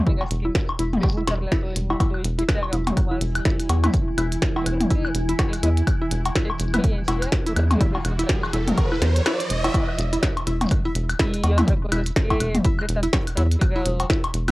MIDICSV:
0, 0, Header, 1, 6, 480
1, 0, Start_track
1, 0, Tempo, 483871
1, 65, Time_signature, 4, 2, 24, 8
1, 14389, End_track
2, 0, Start_track
2, 0, Title_t, "Synth arpeggio sound"
2, 0, Program_c, 0, 84
2, 66, Note_on_c, 0, 64, 76
2, 162, Note_off_c, 0, 64, 0
2, 446, Note_on_c, 0, 64, 79
2, 491, Note_off_c, 0, 64, 0
2, 785, Note_on_c, 0, 64, 76
2, 882, Note_off_c, 0, 64, 0
2, 1166, Note_on_c, 0, 64, 75
2, 1211, Note_off_c, 0, 64, 0
2, 1505, Note_on_c, 0, 64, 84
2, 1602, Note_off_c, 0, 64, 0
2, 1887, Note_on_c, 0, 64, 73
2, 1932, Note_off_c, 0, 64, 0
2, 1985, Note_on_c, 0, 64, 81
2, 2082, Note_off_c, 0, 64, 0
2, 2366, Note_on_c, 0, 64, 76
2, 2411, Note_off_c, 0, 64, 0
2, 2705, Note_on_c, 0, 64, 76
2, 2802, Note_off_c, 0, 64, 0
2, 3085, Note_on_c, 0, 64, 75
2, 3131, Note_off_c, 0, 64, 0
2, 3425, Note_on_c, 0, 64, 82
2, 3521, Note_off_c, 0, 64, 0
2, 3806, Note_on_c, 0, 64, 78
2, 3851, Note_off_c, 0, 64, 0
2, 4145, Note_on_c, 0, 64, 82
2, 4241, Note_off_c, 0, 64, 0
2, 4526, Note_on_c, 0, 64, 76
2, 4571, Note_off_c, 0, 64, 0
2, 4865, Note_on_c, 0, 64, 82
2, 4961, Note_off_c, 0, 64, 0
2, 5246, Note_on_c, 0, 64, 74
2, 5291, Note_off_c, 0, 64, 0
2, 5586, Note_on_c, 0, 64, 75
2, 5682, Note_off_c, 0, 64, 0
2, 5967, Note_on_c, 0, 64, 76
2, 6012, Note_off_c, 0, 64, 0
2, 6305, Note_on_c, 0, 64, 80
2, 6401, Note_off_c, 0, 64, 0
2, 6686, Note_on_c, 0, 64, 75
2, 6731, Note_off_c, 0, 64, 0
2, 7024, Note_on_c, 0, 64, 78
2, 7121, Note_off_c, 0, 64, 0
2, 7406, Note_on_c, 0, 64, 79
2, 7451, Note_off_c, 0, 64, 0
2, 7745, Note_on_c, 0, 64, 80
2, 7841, Note_off_c, 0, 64, 0
2, 8126, Note_on_c, 0, 64, 78
2, 8171, Note_off_c, 0, 64, 0
2, 8465, Note_on_c, 0, 64, 77
2, 8562, Note_off_c, 0, 64, 0
2, 8846, Note_on_c, 0, 64, 76
2, 8891, Note_off_c, 0, 64, 0
2, 9186, Note_on_c, 0, 64, 84
2, 9282, Note_off_c, 0, 64, 0
2, 9567, Note_on_c, 0, 64, 80
2, 9612, Note_off_c, 0, 64, 0
2, 9666, Note_on_c, 0, 64, 82
2, 9762, Note_off_c, 0, 64, 0
2, 10046, Note_on_c, 0, 64, 75
2, 10091, Note_off_c, 0, 64, 0
2, 10385, Note_on_c, 0, 64, 75
2, 10482, Note_off_c, 0, 64, 0
2, 10766, Note_on_c, 0, 64, 77
2, 10811, Note_off_c, 0, 64, 0
2, 11106, Note_on_c, 0, 64, 82
2, 11202, Note_off_c, 0, 64, 0
2, 11487, Note_on_c, 0, 64, 77
2, 11532, Note_off_c, 0, 64, 0
2, 11825, Note_on_c, 0, 64, 81
2, 11922, Note_off_c, 0, 64, 0
2, 12207, Note_on_c, 0, 64, 74
2, 12252, Note_off_c, 0, 64, 0
2, 12546, Note_on_c, 0, 64, 85
2, 12642, Note_off_c, 0, 64, 0
2, 12926, Note_on_c, 0, 64, 76
2, 12971, Note_off_c, 0, 64, 0
2, 13264, Note_on_c, 0, 64, 78
2, 13361, Note_off_c, 0, 64, 0
2, 13647, Note_on_c, 0, 64, 79
2, 13691, Note_off_c, 0, 64, 0
2, 13985, Note_on_c, 0, 64, 82
2, 14082, Note_off_c, 0, 64, 0
2, 14389, End_track
3, 0, Start_track
3, 0, Title_t, "Synth drone"
3, 0, Program_c, 1, 95
3, 1986, Note_on_c, 1, 64, 85
3, 1987, Note_on_c, 1, 52, 86
3, 9677, Note_off_c, 1, 52, 0
3, 9677, Note_off_c, 1, 64, 0
3, 14389, End_track
4, 0, Start_track
4, 0, Title_t, "Analog synth bass"
4, 0, Program_c, 2, 38
4, 306, Note_on_c, 2, 28, 100
4, 494, Note_off_c, 2, 28, 0
4, 786, Note_on_c, 2, 28, 91
4, 974, Note_off_c, 2, 28, 0
4, 1266, Note_on_c, 2, 28, 86
4, 1454, Note_off_c, 2, 28, 0
4, 1746, Note_on_c, 2, 28, 83
4, 1934, Note_off_c, 2, 28, 0
4, 2225, Note_on_c, 2, 28, 100
4, 2413, Note_off_c, 2, 28, 0
4, 2706, Note_on_c, 2, 28, 90
4, 2894, Note_off_c, 2, 28, 0
4, 3185, Note_on_c, 2, 28, 94
4, 3373, Note_off_c, 2, 28, 0
4, 3664, Note_on_c, 2, 40, 89
4, 3853, Note_off_c, 2, 40, 0
4, 4144, Note_on_c, 2, 28, 98
4, 4333, Note_off_c, 2, 28, 0
4, 4624, Note_on_c, 2, 28, 87
4, 4813, Note_off_c, 2, 28, 0
4, 5105, Note_on_c, 2, 28, 95
4, 5293, Note_off_c, 2, 28, 0
4, 5584, Note_on_c, 2, 40, 88
4, 5773, Note_off_c, 2, 40, 0
4, 6065, Note_on_c, 2, 28, 99
4, 6253, Note_off_c, 2, 28, 0
4, 6545, Note_on_c, 2, 28, 92
4, 6733, Note_off_c, 2, 28, 0
4, 7025, Note_on_c, 2, 28, 97
4, 7213, Note_off_c, 2, 28, 0
4, 7505, Note_on_c, 2, 40, 91
4, 7693, Note_off_c, 2, 40, 0
4, 7985, Note_on_c, 2, 28, 101
4, 8173, Note_off_c, 2, 28, 0
4, 8465, Note_on_c, 2, 28, 90
4, 8653, Note_off_c, 2, 28, 0
4, 8945, Note_on_c, 2, 40, 100
4, 9133, Note_off_c, 2, 40, 0
4, 9426, Note_on_c, 2, 28, 95
4, 9614, Note_off_c, 2, 28, 0
4, 9906, Note_on_c, 2, 28, 100
4, 10094, Note_off_c, 2, 28, 0
4, 10385, Note_on_c, 2, 28, 91
4, 10574, Note_off_c, 2, 28, 0
4, 10865, Note_on_c, 2, 28, 99
4, 11054, Note_off_c, 2, 28, 0
4, 11346, Note_on_c, 2, 40, 89
4, 11534, Note_off_c, 2, 40, 0
4, 11825, Note_on_c, 2, 28, 99
4, 12014, Note_off_c, 2, 28, 0
4, 12306, Note_on_c, 2, 28, 92
4, 12494, Note_off_c, 2, 28, 0
4, 12786, Note_on_c, 2, 28, 100
4, 12974, Note_off_c, 2, 28, 0
4, 13267, Note_on_c, 2, 40, 90
4, 13454, Note_off_c, 2, 40, 0
4, 13746, Note_on_c, 2, 28, 97
4, 13934, Note_off_c, 2, 28, 0
4, 14226, Note_on_c, 2, 28, 89
4, 14389, Note_off_c, 2, 28, 0
4, 14389, End_track
5, 0, Start_track
5, 0, Title_t, "Riser"
5, 0, Program_c, 3, 103
5, 5825, Note_on_c, 3, 60, 75
5, 9665, Note_off_c, 3, 60, 0
5, 14389, End_track
6, 0, Start_track
6, 0, Title_t, "Drums"
6, 65, Note_on_c, 9, 36, 117
6, 165, Note_off_c, 9, 36, 0
6, 206, Note_on_c, 9, 56, 64
6, 306, Note_off_c, 9, 56, 0
6, 306, Note_on_c, 9, 42, 92
6, 405, Note_off_c, 9, 42, 0
6, 545, Note_on_c, 9, 36, 108
6, 546, Note_on_c, 9, 38, 90
6, 645, Note_off_c, 9, 36, 0
6, 645, Note_off_c, 9, 38, 0
6, 686, Note_on_c, 9, 77, 80
6, 785, Note_off_c, 9, 77, 0
6, 785, Note_on_c, 9, 42, 95
6, 885, Note_off_c, 9, 42, 0
6, 926, Note_on_c, 9, 45, 78
6, 1024, Note_on_c, 9, 56, 61
6, 1025, Note_off_c, 9, 45, 0
6, 1025, Note_on_c, 9, 36, 111
6, 1124, Note_off_c, 9, 56, 0
6, 1125, Note_off_c, 9, 36, 0
6, 1265, Note_on_c, 9, 77, 71
6, 1266, Note_on_c, 9, 38, 55
6, 1266, Note_on_c, 9, 42, 90
6, 1364, Note_off_c, 9, 77, 0
6, 1365, Note_off_c, 9, 38, 0
6, 1365, Note_off_c, 9, 42, 0
6, 1505, Note_on_c, 9, 36, 112
6, 1506, Note_on_c, 9, 38, 89
6, 1604, Note_off_c, 9, 36, 0
6, 1606, Note_off_c, 9, 38, 0
6, 1746, Note_on_c, 9, 42, 94
6, 1845, Note_off_c, 9, 42, 0
6, 1886, Note_on_c, 9, 56, 61
6, 1984, Note_off_c, 9, 56, 0
6, 1984, Note_on_c, 9, 56, 64
6, 1985, Note_on_c, 9, 36, 111
6, 1986, Note_on_c, 9, 42, 46
6, 2083, Note_off_c, 9, 56, 0
6, 2084, Note_off_c, 9, 36, 0
6, 2085, Note_off_c, 9, 42, 0
6, 2125, Note_on_c, 9, 76, 38
6, 2224, Note_off_c, 9, 76, 0
6, 2226, Note_on_c, 9, 42, 93
6, 2325, Note_off_c, 9, 42, 0
6, 2367, Note_on_c, 9, 42, 39
6, 2465, Note_on_c, 9, 36, 105
6, 2465, Note_on_c, 9, 76, 73
6, 2466, Note_off_c, 9, 42, 0
6, 2466, Note_on_c, 9, 38, 87
6, 2466, Note_on_c, 9, 42, 50
6, 2564, Note_off_c, 9, 36, 0
6, 2564, Note_off_c, 9, 76, 0
6, 2565, Note_off_c, 9, 38, 0
6, 2565, Note_off_c, 9, 42, 0
6, 2606, Note_on_c, 9, 77, 76
6, 2705, Note_off_c, 9, 77, 0
6, 2705, Note_on_c, 9, 42, 88
6, 2804, Note_off_c, 9, 42, 0
6, 2846, Note_on_c, 9, 45, 73
6, 2846, Note_on_c, 9, 56, 66
6, 2847, Note_on_c, 9, 42, 38
6, 2944, Note_on_c, 9, 76, 36
6, 2945, Note_off_c, 9, 42, 0
6, 2945, Note_off_c, 9, 45, 0
6, 2945, Note_off_c, 9, 56, 0
6, 2945, Note_on_c, 9, 36, 112
6, 2945, Note_on_c, 9, 42, 49
6, 3044, Note_off_c, 9, 36, 0
6, 3044, Note_off_c, 9, 76, 0
6, 3045, Note_off_c, 9, 42, 0
6, 3186, Note_on_c, 9, 42, 83
6, 3285, Note_off_c, 9, 42, 0
6, 3326, Note_on_c, 9, 42, 39
6, 3326, Note_on_c, 9, 76, 77
6, 3425, Note_off_c, 9, 42, 0
6, 3425, Note_on_c, 9, 36, 110
6, 3425, Note_on_c, 9, 38, 86
6, 3425, Note_on_c, 9, 42, 48
6, 3426, Note_off_c, 9, 76, 0
6, 3524, Note_off_c, 9, 36, 0
6, 3524, Note_off_c, 9, 38, 0
6, 3524, Note_off_c, 9, 42, 0
6, 3567, Note_on_c, 9, 42, 47
6, 3664, Note_off_c, 9, 42, 0
6, 3664, Note_on_c, 9, 42, 92
6, 3665, Note_on_c, 9, 56, 67
6, 3764, Note_off_c, 9, 42, 0
6, 3764, Note_off_c, 9, 56, 0
6, 3806, Note_on_c, 9, 42, 37
6, 3806, Note_on_c, 9, 45, 86
6, 3806, Note_on_c, 9, 76, 36
6, 3806, Note_on_c, 9, 77, 75
6, 3905, Note_off_c, 9, 42, 0
6, 3905, Note_off_c, 9, 45, 0
6, 3905, Note_off_c, 9, 76, 0
6, 3905, Note_off_c, 9, 77, 0
6, 3905, Note_on_c, 9, 36, 111
6, 3905, Note_on_c, 9, 42, 51
6, 4004, Note_off_c, 9, 36, 0
6, 4004, Note_off_c, 9, 42, 0
6, 4145, Note_on_c, 9, 42, 89
6, 4145, Note_on_c, 9, 76, 76
6, 4244, Note_off_c, 9, 42, 0
6, 4244, Note_off_c, 9, 76, 0
6, 4286, Note_on_c, 9, 42, 43
6, 4385, Note_off_c, 9, 42, 0
6, 4385, Note_on_c, 9, 36, 103
6, 4385, Note_on_c, 9, 38, 86
6, 4385, Note_on_c, 9, 42, 52
6, 4484, Note_off_c, 9, 36, 0
6, 4485, Note_off_c, 9, 38, 0
6, 4485, Note_off_c, 9, 42, 0
6, 4526, Note_on_c, 9, 56, 67
6, 4526, Note_on_c, 9, 77, 72
6, 4625, Note_off_c, 9, 56, 0
6, 4625, Note_off_c, 9, 77, 0
6, 4625, Note_on_c, 9, 42, 90
6, 4625, Note_on_c, 9, 76, 39
6, 4724, Note_off_c, 9, 42, 0
6, 4724, Note_off_c, 9, 76, 0
6, 4766, Note_on_c, 9, 45, 74
6, 4767, Note_on_c, 9, 42, 39
6, 4865, Note_off_c, 9, 42, 0
6, 4865, Note_off_c, 9, 45, 0
6, 4865, Note_on_c, 9, 36, 104
6, 4865, Note_on_c, 9, 42, 49
6, 4964, Note_off_c, 9, 36, 0
6, 4964, Note_off_c, 9, 42, 0
6, 5006, Note_on_c, 9, 76, 76
6, 5105, Note_off_c, 9, 76, 0
6, 5105, Note_on_c, 9, 42, 83
6, 5204, Note_off_c, 9, 42, 0
6, 5246, Note_on_c, 9, 42, 39
6, 5345, Note_off_c, 9, 42, 0
6, 5345, Note_on_c, 9, 36, 101
6, 5345, Note_on_c, 9, 38, 89
6, 5345, Note_on_c, 9, 42, 51
6, 5345, Note_on_c, 9, 56, 65
6, 5444, Note_off_c, 9, 36, 0
6, 5444, Note_off_c, 9, 38, 0
6, 5444, Note_off_c, 9, 42, 0
6, 5444, Note_off_c, 9, 56, 0
6, 5486, Note_on_c, 9, 42, 49
6, 5486, Note_on_c, 9, 76, 37
6, 5585, Note_off_c, 9, 76, 0
6, 5586, Note_off_c, 9, 42, 0
6, 5586, Note_on_c, 9, 42, 87
6, 5685, Note_off_c, 9, 42, 0
6, 5726, Note_on_c, 9, 42, 40
6, 5824, Note_on_c, 9, 76, 83
6, 5825, Note_off_c, 9, 42, 0
6, 5825, Note_on_c, 9, 36, 106
6, 5825, Note_on_c, 9, 42, 51
6, 5923, Note_off_c, 9, 76, 0
6, 5924, Note_off_c, 9, 36, 0
6, 5924, Note_off_c, 9, 42, 0
6, 6064, Note_on_c, 9, 42, 86
6, 6163, Note_off_c, 9, 42, 0
6, 6205, Note_on_c, 9, 42, 45
6, 6206, Note_on_c, 9, 56, 68
6, 6305, Note_off_c, 9, 42, 0
6, 6305, Note_off_c, 9, 56, 0
6, 6305, Note_on_c, 9, 36, 98
6, 6305, Note_on_c, 9, 38, 89
6, 6305, Note_on_c, 9, 42, 54
6, 6306, Note_on_c, 9, 76, 38
6, 6404, Note_off_c, 9, 36, 0
6, 6404, Note_off_c, 9, 38, 0
6, 6404, Note_off_c, 9, 42, 0
6, 6405, Note_off_c, 9, 76, 0
6, 6447, Note_on_c, 9, 77, 73
6, 6545, Note_on_c, 9, 42, 90
6, 6546, Note_off_c, 9, 77, 0
6, 6644, Note_off_c, 9, 42, 0
6, 6686, Note_on_c, 9, 42, 40
6, 6686, Note_on_c, 9, 45, 77
6, 6686, Note_on_c, 9, 76, 79
6, 6785, Note_off_c, 9, 42, 0
6, 6785, Note_off_c, 9, 45, 0
6, 6785, Note_off_c, 9, 76, 0
6, 6785, Note_on_c, 9, 36, 109
6, 6785, Note_on_c, 9, 42, 53
6, 6884, Note_off_c, 9, 36, 0
6, 6884, Note_off_c, 9, 42, 0
6, 7024, Note_on_c, 9, 42, 85
6, 7024, Note_on_c, 9, 56, 68
6, 7123, Note_off_c, 9, 42, 0
6, 7124, Note_off_c, 9, 56, 0
6, 7165, Note_on_c, 9, 76, 40
6, 7166, Note_on_c, 9, 42, 43
6, 7264, Note_off_c, 9, 42, 0
6, 7264, Note_on_c, 9, 38, 92
6, 7264, Note_on_c, 9, 42, 53
6, 7265, Note_off_c, 9, 76, 0
6, 7265, Note_on_c, 9, 36, 103
6, 7364, Note_off_c, 9, 36, 0
6, 7364, Note_off_c, 9, 38, 0
6, 7364, Note_off_c, 9, 42, 0
6, 7407, Note_on_c, 9, 42, 51
6, 7505, Note_off_c, 9, 42, 0
6, 7505, Note_on_c, 9, 42, 86
6, 7505, Note_on_c, 9, 76, 82
6, 7604, Note_off_c, 9, 42, 0
6, 7604, Note_off_c, 9, 76, 0
6, 7646, Note_on_c, 9, 45, 88
6, 7646, Note_on_c, 9, 77, 72
6, 7647, Note_on_c, 9, 42, 42
6, 7745, Note_off_c, 9, 42, 0
6, 7745, Note_on_c, 9, 36, 112
6, 7745, Note_on_c, 9, 42, 52
6, 7746, Note_off_c, 9, 45, 0
6, 7746, Note_off_c, 9, 77, 0
6, 7844, Note_off_c, 9, 36, 0
6, 7844, Note_off_c, 9, 42, 0
6, 7886, Note_on_c, 9, 56, 68
6, 7985, Note_off_c, 9, 56, 0
6, 7985, Note_on_c, 9, 42, 87
6, 7985, Note_on_c, 9, 76, 41
6, 8084, Note_off_c, 9, 42, 0
6, 8084, Note_off_c, 9, 76, 0
6, 8127, Note_on_c, 9, 42, 45
6, 8225, Note_off_c, 9, 42, 0
6, 8225, Note_on_c, 9, 36, 101
6, 8225, Note_on_c, 9, 38, 94
6, 8225, Note_on_c, 9, 42, 54
6, 8324, Note_off_c, 9, 36, 0
6, 8325, Note_off_c, 9, 38, 0
6, 8325, Note_off_c, 9, 42, 0
6, 8366, Note_on_c, 9, 76, 84
6, 8366, Note_on_c, 9, 77, 75
6, 8465, Note_on_c, 9, 42, 93
6, 8466, Note_off_c, 9, 76, 0
6, 8466, Note_off_c, 9, 77, 0
6, 8565, Note_off_c, 9, 42, 0
6, 8606, Note_on_c, 9, 42, 41
6, 8606, Note_on_c, 9, 45, 79
6, 8705, Note_off_c, 9, 45, 0
6, 8705, Note_on_c, 9, 36, 107
6, 8705, Note_on_c, 9, 56, 66
6, 8706, Note_off_c, 9, 42, 0
6, 8706, Note_on_c, 9, 42, 52
6, 8804, Note_off_c, 9, 36, 0
6, 8804, Note_off_c, 9, 56, 0
6, 8805, Note_off_c, 9, 42, 0
6, 8847, Note_on_c, 9, 76, 42
6, 8946, Note_off_c, 9, 76, 0
6, 8946, Note_on_c, 9, 38, 58
6, 8946, Note_on_c, 9, 42, 84
6, 9045, Note_off_c, 9, 38, 0
6, 9045, Note_off_c, 9, 42, 0
6, 9088, Note_on_c, 9, 42, 43
6, 9185, Note_on_c, 9, 76, 81
6, 9186, Note_off_c, 9, 42, 0
6, 9186, Note_on_c, 9, 38, 95
6, 9186, Note_on_c, 9, 42, 54
6, 9284, Note_off_c, 9, 76, 0
6, 9285, Note_off_c, 9, 38, 0
6, 9285, Note_off_c, 9, 42, 0
6, 9327, Note_on_c, 9, 42, 51
6, 9426, Note_off_c, 9, 42, 0
6, 9426, Note_on_c, 9, 42, 87
6, 9525, Note_off_c, 9, 42, 0
6, 9566, Note_on_c, 9, 56, 68
6, 9567, Note_on_c, 9, 42, 44
6, 9664, Note_off_c, 9, 56, 0
6, 9664, Note_on_c, 9, 56, 66
6, 9665, Note_on_c, 9, 36, 117
6, 9666, Note_off_c, 9, 42, 0
6, 9666, Note_on_c, 9, 42, 53
6, 9763, Note_off_c, 9, 56, 0
6, 9764, Note_off_c, 9, 36, 0
6, 9766, Note_off_c, 9, 42, 0
6, 9805, Note_on_c, 9, 76, 42
6, 9905, Note_off_c, 9, 76, 0
6, 9906, Note_on_c, 9, 42, 93
6, 10005, Note_off_c, 9, 42, 0
6, 10048, Note_on_c, 9, 42, 46
6, 10145, Note_on_c, 9, 36, 117
6, 10145, Note_on_c, 9, 76, 78
6, 10147, Note_off_c, 9, 42, 0
6, 10147, Note_on_c, 9, 38, 99
6, 10147, Note_on_c, 9, 42, 54
6, 10244, Note_off_c, 9, 36, 0
6, 10244, Note_off_c, 9, 76, 0
6, 10246, Note_off_c, 9, 38, 0
6, 10246, Note_off_c, 9, 42, 0
6, 10286, Note_on_c, 9, 77, 76
6, 10288, Note_on_c, 9, 42, 36
6, 10386, Note_off_c, 9, 42, 0
6, 10386, Note_off_c, 9, 77, 0
6, 10386, Note_on_c, 9, 42, 94
6, 10486, Note_off_c, 9, 42, 0
6, 10527, Note_on_c, 9, 42, 43
6, 10527, Note_on_c, 9, 45, 83
6, 10527, Note_on_c, 9, 56, 67
6, 10625, Note_on_c, 9, 36, 115
6, 10626, Note_off_c, 9, 42, 0
6, 10626, Note_off_c, 9, 45, 0
6, 10626, Note_off_c, 9, 56, 0
6, 10626, Note_on_c, 9, 42, 54
6, 10626, Note_on_c, 9, 76, 43
6, 10724, Note_off_c, 9, 36, 0
6, 10725, Note_off_c, 9, 76, 0
6, 10726, Note_off_c, 9, 42, 0
6, 10866, Note_on_c, 9, 42, 90
6, 10965, Note_off_c, 9, 42, 0
6, 11006, Note_on_c, 9, 76, 83
6, 11007, Note_on_c, 9, 42, 43
6, 11105, Note_off_c, 9, 42, 0
6, 11105, Note_off_c, 9, 76, 0
6, 11105, Note_on_c, 9, 36, 124
6, 11105, Note_on_c, 9, 38, 96
6, 11105, Note_on_c, 9, 42, 58
6, 11204, Note_off_c, 9, 36, 0
6, 11204, Note_off_c, 9, 38, 0
6, 11204, Note_off_c, 9, 42, 0
6, 11247, Note_on_c, 9, 42, 50
6, 11345, Note_off_c, 9, 42, 0
6, 11345, Note_on_c, 9, 42, 91
6, 11345, Note_on_c, 9, 56, 67
6, 11444, Note_off_c, 9, 42, 0
6, 11444, Note_off_c, 9, 56, 0
6, 11487, Note_on_c, 9, 42, 44
6, 11487, Note_on_c, 9, 45, 95
6, 11487, Note_on_c, 9, 76, 40
6, 11487, Note_on_c, 9, 77, 80
6, 11585, Note_off_c, 9, 42, 0
6, 11585, Note_on_c, 9, 36, 124
6, 11585, Note_on_c, 9, 42, 53
6, 11586, Note_off_c, 9, 45, 0
6, 11586, Note_off_c, 9, 76, 0
6, 11586, Note_off_c, 9, 77, 0
6, 11684, Note_off_c, 9, 42, 0
6, 11685, Note_off_c, 9, 36, 0
6, 11824, Note_on_c, 9, 76, 83
6, 11825, Note_on_c, 9, 42, 99
6, 11923, Note_off_c, 9, 76, 0
6, 11924, Note_off_c, 9, 42, 0
6, 11966, Note_on_c, 9, 42, 45
6, 12065, Note_off_c, 9, 42, 0
6, 12065, Note_on_c, 9, 36, 127
6, 12065, Note_on_c, 9, 38, 98
6, 12065, Note_on_c, 9, 42, 55
6, 12164, Note_off_c, 9, 36, 0
6, 12164, Note_off_c, 9, 38, 0
6, 12164, Note_off_c, 9, 42, 0
6, 12206, Note_on_c, 9, 36, 65
6, 12206, Note_on_c, 9, 42, 37
6, 12206, Note_on_c, 9, 56, 63
6, 12206, Note_on_c, 9, 77, 82
6, 12305, Note_off_c, 9, 42, 0
6, 12305, Note_off_c, 9, 56, 0
6, 12305, Note_off_c, 9, 77, 0
6, 12305, Note_on_c, 9, 42, 98
6, 12305, Note_on_c, 9, 76, 41
6, 12306, Note_off_c, 9, 36, 0
6, 12404, Note_off_c, 9, 42, 0
6, 12404, Note_off_c, 9, 76, 0
6, 12446, Note_on_c, 9, 42, 42
6, 12446, Note_on_c, 9, 45, 80
6, 12545, Note_off_c, 9, 42, 0
6, 12545, Note_off_c, 9, 45, 0
6, 12545, Note_on_c, 9, 42, 51
6, 12546, Note_on_c, 9, 36, 122
6, 12644, Note_off_c, 9, 42, 0
6, 12645, Note_off_c, 9, 36, 0
6, 12685, Note_on_c, 9, 76, 83
6, 12785, Note_off_c, 9, 76, 0
6, 12785, Note_on_c, 9, 42, 94
6, 12884, Note_off_c, 9, 42, 0
6, 12926, Note_on_c, 9, 42, 42
6, 13025, Note_off_c, 9, 42, 0
6, 13025, Note_on_c, 9, 38, 97
6, 13025, Note_on_c, 9, 42, 54
6, 13025, Note_on_c, 9, 56, 60
6, 13026, Note_on_c, 9, 36, 125
6, 13124, Note_off_c, 9, 38, 0
6, 13124, Note_off_c, 9, 42, 0
6, 13124, Note_off_c, 9, 56, 0
6, 13125, Note_off_c, 9, 36, 0
6, 13166, Note_on_c, 9, 42, 52
6, 13167, Note_on_c, 9, 76, 40
6, 13265, Note_off_c, 9, 42, 0
6, 13265, Note_on_c, 9, 42, 95
6, 13266, Note_off_c, 9, 76, 0
6, 13364, Note_off_c, 9, 42, 0
6, 13406, Note_on_c, 9, 42, 42
6, 13504, Note_off_c, 9, 42, 0
6, 13504, Note_on_c, 9, 42, 50
6, 13505, Note_on_c, 9, 36, 123
6, 13505, Note_on_c, 9, 76, 78
6, 13604, Note_off_c, 9, 36, 0
6, 13604, Note_off_c, 9, 42, 0
6, 13604, Note_off_c, 9, 76, 0
6, 13744, Note_on_c, 9, 42, 99
6, 13844, Note_off_c, 9, 42, 0
6, 13886, Note_on_c, 9, 42, 42
6, 13887, Note_on_c, 9, 56, 64
6, 13985, Note_off_c, 9, 42, 0
6, 13985, Note_on_c, 9, 36, 125
6, 13985, Note_on_c, 9, 38, 94
6, 13985, Note_on_c, 9, 42, 51
6, 13985, Note_on_c, 9, 76, 38
6, 13986, Note_off_c, 9, 56, 0
6, 14084, Note_off_c, 9, 36, 0
6, 14084, Note_off_c, 9, 38, 0
6, 14084, Note_off_c, 9, 42, 0
6, 14084, Note_off_c, 9, 76, 0
6, 14126, Note_on_c, 9, 42, 39
6, 14127, Note_on_c, 9, 77, 82
6, 14225, Note_off_c, 9, 42, 0
6, 14225, Note_on_c, 9, 42, 99
6, 14226, Note_off_c, 9, 77, 0
6, 14324, Note_off_c, 9, 42, 0
6, 14389, End_track
0, 0, End_of_file